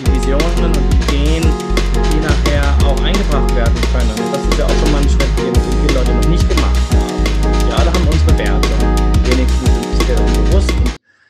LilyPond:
<<
  \new Staff \with { instrumentName = "Felt piano" } { \time 4/4 \key gis \dorian \tempo 4 = 175 <fis ais eis' gis'>4. <fis ais eis' gis'>2~ <fis ais eis' gis'>8 | <fis ais eis' gis'>4. <fis ais eis' gis'>2~ <fis ais eis' gis'>8 | <fis ais eis' gis'>4. <fis ais eis' gis'>2~ <fis ais eis' gis'>8 | <fis ais eis' gis'>4. <fis ais eis' gis'>2 <fis ais eis' ais'>8 |
<fis b dis' gis'>4. <fis b dis' gis'>2~ <fis b dis' gis'>8 | <fis b dis' gis'>4. <fis b dis' gis'>2~ <fis b dis' gis'>8 | <fis b dis' gis'>4. <fis b dis' gis'>2~ <fis b dis' gis'>8 | <fis b dis' gis'>4. <fis b dis' gis'>2 r8 | }
  \new Staff \with { instrumentName = "Sub bass" } { \clef bass \time 4/4 \key gis \dorian fis,,2~ fis,,8 ais,,4~ ais,,16 r16 | r8. fis,,4. r16 ais,,4 cis,8 | fis,,2~ fis,,8 ais,,4~ ais,,16 r16 | r8. fis,,4.~ fis,,16 cis,16 gis,,8. r8 |
gis,,2~ gis,,8 b,,4~ b,,16 r16 | r8. gis,,4. r16 b,,4 dis,8 | gis,,2~ gis,,8 b,,4~ b,,16 r16 | r8. gis,,4.~ gis,,16 dis,16 ais,,8. r8 | }
  \new DrumStaff \with { instrumentName = "Drums" } \drummode { \time 4/4 <hh bd cymr>16 hh16 <hh cymr>8 <hh cymr sn>16 <hh sn>16 <hh cymr>8 <hh cymr>8 <hh bd cymr>16 sn16 <hh cymr sn>8 <hh hho sn>8 | <hh bd cymr>16 hh16 <hh cymr>16 cymr16 <hh cymr sn>16 hh16 <hh cymr>16 sn16 <hh cymr>16 sn16 <hh bd cymr sn>16 cymr16 <hh cymr sn>16 bd16 <hh cymr sn>8 | <hh bd cymr>16 hh16 <hh cymr>8 <hh cymr sn>16 <hh sn>16 <hh cymr>8 <hh cymr>8 <hh bd cymr>16 sn16 <hh cymr sn>8 <hh hho sn>8 | <hh cymr>16 hh16 <hh cymr>16 cymr16 <hh cymr sn>16 hh16 <hh cymr sn>16 sn16 <hh cymr sn>16 sn16 <hh cymr>16 cymr16 <hh cymr sn>8 <hh cymr sn>8 |
<cymc hh bd cymr>16 hh16 <hh cymr>8 <hh cymr sn>16 <hh sn>16 <hh cymr>8 <hh cymr>8 <hh bd cymr>16 sn16 <hh cymr sn>8 <hh hho sn>8 | <hh bd cymr>16 hh16 <hh cymr>16 cymr16 <hh cymr sn>16 hh16 <hh cymr>16 sn16 <hh cymr>16 sn16 <hh bd cymr sn>16 cymr16 <hh cymr sn>16 bd16 <hh cymr sn>8 | <hh bd cymr>16 hh16 <hh cymr>8 <hh cymr sn>16 <hh sn>16 <hh cymr>8 <hh cymr>8 <hh bd cymr>16 sn16 <hh cymr sn>8 <hh hho sn>8 | <hh bd cymr>16 hh16 <hh cymr>16 cymr16 <hh cymr sn>16 hh16 <hh cymr>16 sn16 <hh cymr>16 sn16 <hh bd cymr>16 cymr16 <hh sn>16 bd16 <hh cymr sn>8 | }
>>